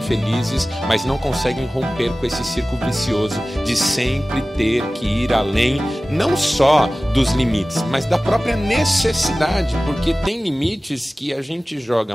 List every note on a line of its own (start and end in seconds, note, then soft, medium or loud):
0.06 0.44 A1 medium
0.06 0.54 A2 medium
0.06 0.21 B4 medium
0.06 0.24 E5 loud
0.21 0.32 A4 medium
0.21 0.35 D5 medium
0.31 0.55 E3 medium
0.31 0.55 A3 medium
0.31 0.42 A3 medium
0.31 0.38 A3 medium
0.31 0.56 B3 medium
0.31 0.38 B3 medium
0.31 0.56 E4 medium
0.31 0.42 E4 loud
0.31 0.39 E4 medium
0.31 0.45 B4 medium
0.31 0.42 B4 loud
0.31 0.46 E5 medium
0.31 0.42 A5 loud
0.46 0.58 A4 medium
0.46 0.59 D5 medium
0.57 0.93 E2 medium
0.57 0.81 G2 medium
0.57 0.72 B4 medium
0.57 0.72 E5 medium
0.71 0.82 D5 medium
0.71 0.83 G5 loud
0.81 1.05 F#2 medium
0.81 0.92 A3 medium
0.81 0.88 A3 medium
0.81 0.88 B3 medium
0.81 0.92 E4 medium
0.81 0.88 E4 medium
0.81 0.92 B4 medium
0.81 1.06 E5 medium
0.81 1.10 A5 loud
0.81 0.92 A5 medium
1.07 1.43 E1 medium
1.07 1.54 E2 medium
1.07 1.20 E5 medium
1.07 1.20 G5 loud
1.21 1.31 B4 medium
1.21 1.31 E5 medium
1.31 1.44 E3 medium
1.31 1.44 G3 medium
1.31 1.38 G3 medium
1.31 1.41 B3 medium
1.31 1.44 B3 medium
1.31 1.38 B3 medium
1.31 1.41 E4 loud
1.31 1.43 E4 medium
1.31 1.38 E4 medium
1.31 1.42 B4 loud
1.31 1.47 E5 medium
1.31 1.42 G5 loud
1.31 1.48 A5 loud
1.44 1.56 B3 soft
1.44 1.56 E4 soft
1.44 1.58 D5 medium
1.44 1.59 G5 medium
1.56 1.93 B1 medium
1.56 2.04 B2 medium
1.56 1.82 B4 medium
1.56 1.82 E5 medium
1.80 2.04 E3 medium
1.80 2.05 G3 medium
1.80 1.88 G3 medium
1.80 2.05 B3 medium
1.80 1.91 B3 medium
1.80 1.88 B3 medium
1.80 2.05 E4 medium
1.80 1.91 E4 medium
1.80 1.88 E4 medium
1.80 1.91 B4 medium
1.80 1.96 B4 medium
1.80 1.97 E5 loud
1.80 1.92 G5 medium
1.96 2.08 A4 medium
1.96 2.08 D5 medium
2.06 2.43 E1 medium
2.06 2.53 E2 medium
2.06 2.43 B4 medium
2.06 2.44 E5 medium
2.31 2.44 E3 medium
2.31 2.44 G3 medium
2.31 2.37 G3 medium
2.31 2.41 B3 medium
2.31 2.44 B3 medium
2.31 2.38 B3 medium
2.31 2.41 E4 medium
2.31 2.43 E4 medium
2.31 2.38 E4 medium
2.31 2.41 B4 medium
2.31 2.41 G5 loud
2.44 2.56 B3 soft
2.44 2.55 E4 medium
2.44 2.81 B4 medium
2.44 2.83 E5 medium
2.56 2.77 B1 medium
2.56 3.03 B2 medium
2.80 3.02 A1 medium
2.80 2.93 E3 medium
2.80 2.94 G3 medium
2.80 2.87 G3 medium
2.80 2.90 B3 medium
2.80 2.94 B3 medium
2.80 2.87 B3 medium
2.80 2.90 E4 medium
2.80 2.92 E4 medium
2.80 2.87 E4 medium
2.80 2.94 G4 medium
2.80 2.91 B4 medium
2.80 2.97 B4 medium
2.80 2.91 G5 loud
2.93 3.05 B3 soft
2.93 3.05 E4 medium
2.93 3.06 A4 medium
2.93 3.06 D5 medium
3.05 3.42 G1 medium
3.05 3.53 G2 medium
3.05 3.29 G4 medium
3.05 3.29 D5 medium
3.29 3.43 D3 soft
3.29 3.43 G3 medium
3.29 3.37 G3 medium
3.29 3.40 B3 medium
3.29 3.43 B3 medium
3.29 3.37 B3 medium
3.29 3.37 D4 medium
3.29 3.42 G4 medium
3.29 3.40 G4 loud
3.29 3.54 B4 medium
3.29 3.40 D5 loud
3.29 3.55 E5 loud
3.29 3.41 G5 medium
3.43 3.55 B3 soft
3.43 3.54 G4 medium
3.55 3.91 D2 medium
3.55 3.78 D3 medium
3.55 3.79 G4 medium
3.55 3.78 D5 medium
3.79 3.92 D3 medium
3.79 3.93 G3 medium
3.79 3.86 G3 medium
3.79 3.90 B3 medium
3.79 3.93 B3 medium
3.79 3.86 B3 medium
3.79 3.87 D4 medium
3.79 3.90 G4 medium
3.79 3.92 G4 medium
3.79 4.06 B4 medium
3.79 3.90 D5 medium
3.79 4.07 E5 medium
3.79 3.90 G5 medium
3.93 4.05 B3 soft
3.93 4.04 G4 medium
4.05 4.41 G1 medium
4.05 4.52 G2 medium
4.05 4.80 G4 medium
4.05 4.79 D5 medium
4.29 4.43 D3 medium
4.29 4.43 G3 medium
4.29 4.36 G3 medium
4.29 4.39 B3 loud
4.29 4.43 B3 medium
4.29 4.36 B3 medium
4.29 4.36 D4 medium
4.29 4.39 G4 medium
4.29 4.41 G4 medium
4.29 4.39 D5 loud
4.29 4.40 G5 loud
4.43 4.55 B3 soft
4.43 4.54 G4 medium
4.54 4.91 D2 medium
4.54 4.78 D3 medium
4.79 4.92 D3 medium
4.79 4.92 G3 medium
4.79 4.86 G3 medium
4.79 4.89 B3 medium
4.79 4.93 B3 medium
4.79 4.86 B3 medium
4.79 4.86 D4 medium
4.79 4.89 G4 medium
4.79 4.91 G4 medium
4.79 4.94 B4 medium
4.79 4.89 D5 medium
4.79 4.89 G5 medium
4.92 5.04 B3 soft
4.92 5.03 G4 soft
4.92 5.02 D5 medium
5.03 5.40 G1 medium
5.03 5.51 G2 medium
5.03 5.30 D5 medium
5.28 5.41 D3 medium
5.28 5.42 G3 medium
5.28 5.35 G3 medium
5.28 5.38 B3 loud
5.28 5.42 B3 loud
5.28 5.35 B3 medium
5.28 5.35 D4 medium
5.28 5.39 G4 loud
5.28 5.40 G4 medium
5.28 5.39 D5 medium
5.28 5.55 E5 medium
5.28 5.39 G5 medium
5.41 5.53 B3 soft
5.41 5.53 G4 medium
5.53 5.90 D2 medium
5.53 5.77 D3 medium
5.53 6.04 D5 medium
5.78 5.91 D3 loud
5.78 5.91 G3 medium
5.78 5.85 G3 medium
5.78 5.88 B3 medium
5.78 5.91 B3 loud
5.78 5.85 B3 medium
5.78 5.85 D4 medium
5.78 5.88 G4 medium
5.78 5.90 G4 medium
5.78 5.88 D5 medium
5.78 5.88 G5 medium
5.91 6.03 B3 medium
5.91 6.02 G4 medium
6.03 6.39 G1 medium
6.03 6.50 G2 medium
6.03 6.17 E5 medium
6.15 6.29 D5 medium
6.27 6.51 D3 medium
6.27 6.51 G3 medium
6.27 6.34 G3 medium
6.27 6.37 B3 medium
6.27 6.52 B3 loud
6.27 6.34 B3 medium
6.27 6.34 D4 medium
6.27 6.37 G4 loud
6.27 6.52 G4 medium
6.27 6.40 B4 medium
6.27 6.38 D5 loud
6.27 6.38 G5 medium
6.41 6.51 D5 medium
6.52 6.74 C2 medium
6.52 6.76 D3 medium
6.52 6.75 B4 medium
6.76 6.98 B1 medium
6.76 6.90 D3 medium
6.76 6.90 G3 loud
6.76 6.83 G3 medium
6.76 6.87 B3 medium
6.76 6.83 B3 medium
6.76 6.90 B3 loud
6.76 6.84 D4 medium
6.76 6.87 G4 medium
6.76 6.89 G4 loud
6.76 6.92 B4 medium
6.76 6.87 D5 loud
6.76 6.87 G5 medium
6.90 7.02 B3 soft
6.90 7.01 G4 medium
6.90 7.00 D5 medium
7.01 7.38 A1 medium
7.01 7.49 A2 medium
7.01 7.27 D5 loud
7.25 7.39 E3 medium
7.25 7.36 A3 medium
7.25 7.39 A3 medium
7.25 7.33 A3 medium
7.25 7.39 B3 loud
7.25 7.33 B3 medium
7.25 7.36 E4 medium
7.25 7.38 E4 loud
7.25 7.33 E4 medium
7.25 7.36 B4 medium
7.25 7.52 E5 medium
7.25 7.37 A5 loud
7.39 7.51 B3 medium
7.39 7.50 E4 medium
7.50 7.87 E2 loud
7.50 7.98 E2 loud
7.50 7.99 D5 medium
7.75 7.88 E3 loud
7.75 7.85 A3 medium
7.75 7.88 A3 medium
7.75 7.82 A3 medium
7.75 7.89 B3 loud
7.75 7.82 B3 medium
7.75 7.85 E4 medium
7.75 7.87 E4 loud
7.75 7.82 E4 medium
7.75 7.86 B4 medium
7.75 7.86 A5 medium
7.88 8.01 B3 soft
7.88 8.00 E4 medium
8.00 8.36 A1 medium
8.00 8.47 A2 medium
8.00 8.12 E5 loud
8.12 8.24 D5 medium
8.24 8.38 E3 medium
8.24 8.35 A3 medium
8.24 8.38 A3 medium
8.24 8.31 A3 medium
8.24 8.38 B3 loud
8.24 8.32 B3 medium
8.24 8.35 E4 medium
8.24 8.37 E4 medium
8.24 8.32 E4 medium
8.24 8.35 B4 loud
8.24 8.37 E5 loud
8.24 8.35 A5 loud
8.38 8.50 B3 soft
8.38 8.49 E4 medium
8.38 8.50 D5 medium
8.49 8.71 G1 medium
8.49 8.74 G2 medium
8.49 8.63 B4 medium
8.49 8.61 E5 loud
8.62 8.74 D5 medium
8.62 8.75 G5 loud
8.74 8.96 F#1 medium
8.74 8.98 F#2 loud
8.74 8.84 A3 medium
8.74 8.81 A3 medium
8.74 8.81 B3 medium
8.74 8.84 E4 medium
8.74 8.81 E4 medium
8.74 8.85 B4 medium
8.74 8.97 E5 medium
8.74 9.00 A5 loud
8.74 8.85 A5 medium
8.98 9.36 E1 medium
8.98 9.46 E2 medium
8.98 9.12 E5 medium
8.98 9.11 G5 loud
9.12 9.22 B4 medium
9.12 9.24 E5 loud
9.22 9.47 E3 medium
9.22 9.48 G3 medium
9.22 9.30 G3 medium
9.22 9.33 B3 loud
9.22 9.48 B3 medium
9.22 9.30 B3 medium
9.22 9.34 E4 loud
9.22 9.48 E4 loud
9.22 9.30 E4 medium
9.22 9.34 B4 loud
9.22 9.36 E5 medium
9.22 9.34 G5 medium
9.22 9.38 A5 loud
9.36 9.48 D5 medium
9.36 9.47 G5 medium
9.47 9.85 B1 medium
9.47 9.95 B2 medium
9.47 9.70 B4 medium
9.47 9.71 E5 medium
9.71 9.97 E3 loud
9.71 9.97 G3 medium
9.71 9.80 G3 medium
9.71 9.83 B3 medium
9.71 9.97 B3 loud
9.71 9.80 B3 medium
9.71 9.83 E4 medium
9.71 9.97 E4 loud
9.71 9.80 E4 medium
9.71 9.85 B4 medium
9.71 9.83 B4 medium
9.71 9.88 E5 loud
9.71 9.83 G5 medium
9.85 9.96 A4 medium
9.85 9.99 D5 medium
9.96 10.27 E1 medium
9.96 10.27 E2 medium
9.96 10.27 B4 medium
9.96 10.27 E5 loud
10.22 10.27 E3 medium
10.22 10.27 G3 medium
10.22 10.27 B3 medium
10.22 10.27 E4 loud
10.22 10.27 E4 medium
10.22 10.27 B4 loud
10.22 10.27 G5 loud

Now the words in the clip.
felizes, mas não conseguem romper com esse círculo vicioso de sempre ter que ir além, não só dos limites, mas da própria necessidade, porque tem limites que a gente joga